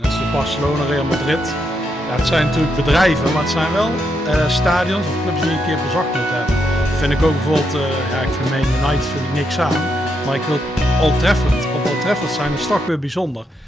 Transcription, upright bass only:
\new Staff \with { instrumentName = "Upright bass" } { \clef bass \time 6/8 \key b \mixolydian \tempo 4. = 56 a,,8 e,2 r8 | e,,4 e,2 | b,,8 fis,2 r8 | fis,,4 fis,2 |
b,,8 fis,2 r8 | b,,4 b,2 | }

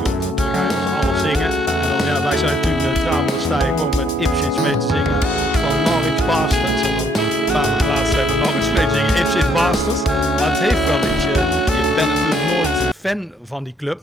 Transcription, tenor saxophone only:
\new Staff \with { instrumentName = "Tenor saxophone" } { \time 4/4 \key a \major \tempo 4 = 93 r8 cis'4. fis'8 fis'4 e'8~ | e'4. r2 cis'8 | fis'8 e'4 fis'8 gis'8 gis'8 e'8 fis'8 | e'8 e'4 cis'4. r8 cis'8 |
fis'8 e'4 fis'8 a'8 a'8 gis'8 fis'8 | }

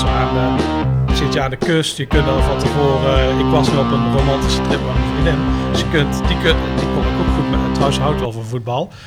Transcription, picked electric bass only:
\new Staff \with { instrumentName = "Picked electric bass" } { \clef bass \time 4/4 \key bes \lydian \tempo 4 = 116 c,4 ees,8 c,8 c,8 r4. | ees,8 c,8 ees,4 c,4 bes,,4 | c,8 c,4 c,8 c,8 c,4. | c,8 c,4 c,8 c,16 r16 c,4. | }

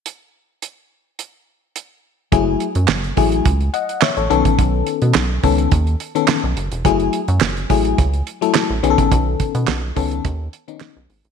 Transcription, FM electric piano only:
\new Staff \with { instrumentName = "FM electric piano" } { \time 4/4 \key fis \dorian \tempo 4 = 106 << { r1 | r2 r8 <dis'' fis''>8 <cis'' e''>16 <a' cis''>8 r16 | r1 | r1 |
r1 | } \\ { r1 | <fis a e' gis'>8 r4 <fis a e' gis'>8 r4. <dis b cis' a'>8~ | <dis b cis' a'>4 r8 <dis b cis' a'>8 r8. <dis b cis' a'>8 r8. | <fis a e' gis'>8 r4 <fis a e' gis'>8 r8. <fis a e' a'>8 r16 <dis b cis' gis' a'>8~ |
<dis b cis' gis' a'>4 r8 <dis b cis' a'>8 r8. <dis b cis' dis'>8 r8. | } >> }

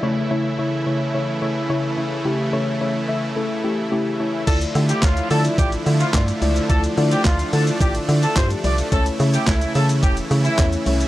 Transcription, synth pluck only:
\new Staff \with { instrumentName = "Synth pluck" } { \time 4/4 \key d \minor \tempo 4 = 108 <cis a e' cis''>8 <cis a e' cis''>8 <cis a e' cis''>8 <cis a e' cis''>8 <cis a e' cis''>8 <cis a e' cis''>8 <cis a e' cis''>8 <cis a e' cis''>8 | <cis a e' g'>8 <cis a e' cis''>8 <cis a e' cis''>8 <cis a e' e''>8 <cis a e' a'>8 <cis a e' g'>8 <cis a e' g'>8 <cis a e' cis''>8 | <a e' f' d''>8 <a e' f' g'>8 <a e' f' cis''>8 <a e' f' d''>8 <a e' f' d''>8 <a e' f' d''>8 <a e' f' d''>8 <a e' f' d''>8 | <a e' f' d''>8 <a e' f' d''>8 a8 <a e' f' a'>8 <a e' f' d''>8 <a e' f' d''>8 <a e' f' g'>8 <a e' f' d''>8 |
<a cis' e' cis''>8 <a cis' e' cis''>8 <a cis' e' cis''>8 <a cis' e' cis''>8 <a cis' e' cis''>8 <a cis' e' cis''>8 <a cis' e' cis''>8 <a cis' e' cis''>8 | }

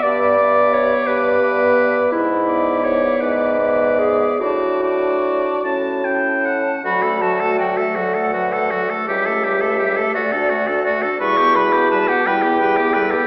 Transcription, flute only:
\new Staff \with { instrumentName = "Flute" } { \time 6/8 \key d \major \tempo 4. = 55 e''8 e''4. e''4 | r8 e''4. e''4 | a''8 a''4 a''8 a''4 | b''8 a''8 g''16 e''16 fis''4. |
e''4. d''4. | cis'''8 b''8 a''16 fis''16 g''4 r8 | }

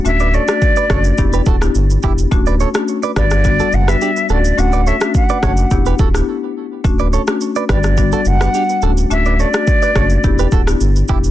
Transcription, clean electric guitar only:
\new Staff \with { instrumentName = "Clean electric guitar" } { \time 4/4 \key d \major \tempo 4 = 106 r16 <b' d''>16 <a' cis''>16 r8 <b' d''>16 <a' cis''>16 r8 <g' b'>16 <fis' a'>16 r8. <e' g'>16 r16 | r16 <b' d''>16 <a' cis''>16 r8 <b' d''>16 <g' b'>16 r8 <fis' a'>16 r16 <g' b'>16 <d' g'>16 r16 <fis' a'>16 r16 | r16 <b' d''>16 <a' cis''>16 r8 <b' d''>16 <a' cis''>16 r8 <g' b'>16 <fis' a'>16 r4 r16 | r16 <b' d''>16 <a' cis''>16 r8 <b' d''>16 <g' b'>16 r8 <fis' a'>16 r16 <g' b'>16 <d' g'>16 r16 <fis' a'>16 r16 |
r16 <b' d''>16 <a' cis''>16 r8 <b' d''>16 <a' cis''>16 r8 <g' b'>16 <fis' a'>16 r8. <e' g'>16 r16 | }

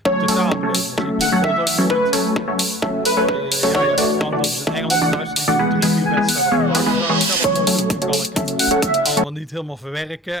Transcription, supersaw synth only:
\new Staff \with { instrumentName = "Supersaw synth" } { \time 4/4 \key fis \minor \tempo 4 = 130 <fis a cis' a' cis''>8 <fis a cis' a' cis''>8. <fis a cis' a' cis''>16 r8 <fis a cis' a' e''>8. <fis a cis' a' cis''>8 r8 <fis a cis' a' cis''>16 | <fis a cis' a' cis''>8 <fis a cis' a' cis''>8. <fis a cis' a' cis''>16 r8 <fis a cis' a' e''>8. <fis a cis' a' cis''>8 r8 <fis a cis' a' cis''>16 | <e a d' fis' d''>8 <e a d' fis' d''>8. <e a d' fis' d''>16 r8 <e a d' fis' e''>8. <e a d' fis' d''>8 r8 <e a d' fis' d''>16 | <e gis b gis' b'>8 <e gis b gis' b'>8. <e gis b gis' b'>16 r8 <e gis b gis' cis''>8 <e gis b gis' b'>16 <e gis b gis' b'>16 r16 <e gis b gis' cis''>16 r8 |
<fis a cis' a' cis''>8 <fis a cis' a' cis''>8. <fis a cis' a' cis''>16 r8 <fis a cis' a' e''>8. <fis a cis' a' cis''>8 r8 <fis a cis' a' cis''>16 | }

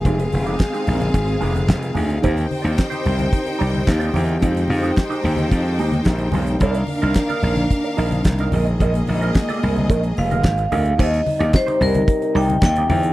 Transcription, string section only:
\new Staff \with { instrumentName = "String section" } { \time 4/4 \key f \dorian \tempo 4 = 110 <c' aes' f''>1 | <ees' c'' g''>1 | <ees' c'' g''>1 | <d' bes' f''>2.~ <d' bes' f''>8 <bes aes' ees''>8~ |
<bes aes' ees''>1 | r1 | }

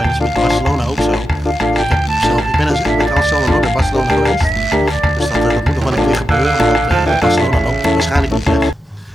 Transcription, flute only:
\new Staff \with { instrumentName = "Flute" } { \time 4/4 \key d \minor \tempo 4 = 192 g''8 f''2 r4. | r8 f''8 f''8 g''4 a''4 a''8~ | a''8 f''8 e''8 d''4. d''8 f''8 | g''8 g''4 f''8 e''4. d''8~ |
d''8 d''2 r4. | f''8 f''4. a''8 g''8 f''8 e''8~ | e''2~ e''8 r4. | }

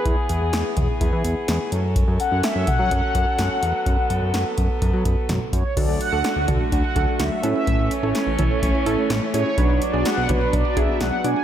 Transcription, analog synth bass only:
\new Staff \with { instrumentName = "Analog synth bass" } { \clef bass \time 4/4 \key fis \minor \tempo 4 = 126 e,16 r16 e,16 e,16 e,16 r16 e,16 r16 e,16 e16 e,16 r16 e,16 r16 fis,8~ | fis,16 fis,16 r16 fis,16 r16 fis,16 r16 fis16 fis,16 r16 fis,16 r16 fis,16 r16 e,16 r16 | fis,16 r16 fis,16 fis,16 fis,16 r16 fis,16 r16 fis,16 fis16 fis,16 r16 fis,16 r16 fis,16 r16 | d,16 d,16 r16 d,16 r16 d,16 d,16 r16 d,16 r16 d,16 r16 d,16 r16 a,16 r16 |
a,,16 a,,16 r16 a,,16 r16 a,,16 a,,16 r16 a,,16 r16 a,,16 r16 a,,16 r16 a,16 r16 | b,,16 b,,16 r16 b,,16 r16 b,,16 b,,16 r16 b,,16 r16 b,,16 r16 b,,16 r16 b,16 r16 | }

